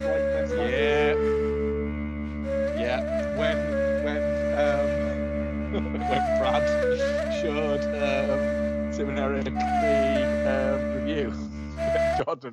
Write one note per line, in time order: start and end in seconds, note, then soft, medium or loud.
0.00 3.34 D2 medium
0.00 0.45 C#5 medium
0.48 0.69 B4 medium
0.69 0.79 B4 medium
0.77 1.81 A4 medium
2.44 2.70 C#5 medium
2.68 2.79 D5 medium
2.77 2.86 E5 medium
2.85 2.95 D5 medium
2.94 3.03 E5 medium
3.01 3.10 D5 medium
3.08 3.21 E5 medium
3.20 3.38 D5 medium
3.34 7.40 D2 medium
3.34 3.54 E5 medium
3.52 3.74 D5 medium
3.72 4.00 C#5 medium
3.99 5.63 D5 medium
5.99 6.28 F#5 medium
6.27 6.45 E5 medium
6.44 6.84 D5 medium
6.83 6.97 B4 medium
6.97 7.10 C#5 medium
7.09 7.20 D5 medium
7.19 7.28 D5 medium
7.19 7.24 E5 medium
7.26 7.36 E5 medium
7.35 9.23 D5 medium
7.40 11.48 D2 medium
9.56 9.70 F#5 medium
9.68 10.17 E5 medium
10.16 11.25 D5 medium
11.51 12.21 D2 medium
11.77 12.15 E5 medium
12.13 12.21 F#5 medium